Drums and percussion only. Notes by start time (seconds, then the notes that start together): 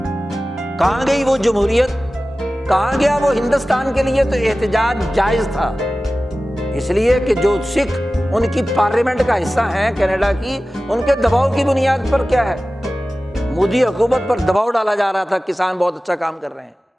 0.05 closed hi-hat
0.31 cross-stick, closed hi-hat
0.58 closed hi-hat
0.83 kick, cross-stick, closed hi-hat
1.10 closed hi-hat
1.35 closed hi-hat
1.61 kick, closed hi-hat
1.87 kick, cross-stick, closed hi-hat
2.13 closed hi-hat
2.39 closed hi-hat
2.65 kick, closed hi-hat
2.92 kick, cross-stick, closed hi-hat
3.18 closed hi-hat
3.44 closed hi-hat
3.70 cross-stick, closed hi-hat
3.96 kick, closed hi-hat
4.23 closed hi-hat
4.49 cross-stick, closed hi-hat
4.75 closed hi-hat
5.01 kick, cross-stick, closed hi-hat
5.27 closed hi-hat
5.53 closed hi-hat
5.79 closed hi-hat
6.05 kick, cross-stick, closed hi-hat
6.30 closed hi-hat
6.57 closed hi-hat
6.83 closed hi-hat
7.09 kick, cross-stick, closed hi-hat
7.35 closed hi-hat
7.62 closed hi-hat
7.88 cross-stick, closed hi-hat
8.14 kick, closed hi-hat
8.40 closed hi-hat
8.67 cross-stick, closed hi-hat
8.92 closed hi-hat
9.18 kick, cross-stick, closed hi-hat
9.44 closed hi-hat
9.70 closed hi-hat
9.96 kick, closed hi-hat
10.22 kick, cross-stick, closed hi-hat
10.49 closed hi-hat
10.75 closed hi-hat
11.01 kick, closed hi-hat
11.27 kick, cross-stick, closed hi-hat
11.54 closed hi-hat
11.80 closed hi-hat
12.06 cross-stick, closed hi-hat
12.31 kick, closed hi-hat
12.57 closed hi-hat
12.83 cross-stick, closed hi-hat
13.09 closed hi-hat
13.35 kick, cross-stick, closed hi-hat
13.61 closed hi-hat
13.87 closed hi-hat
14.13 closed hi-hat
14.39 kick, cross-stick, closed hi-hat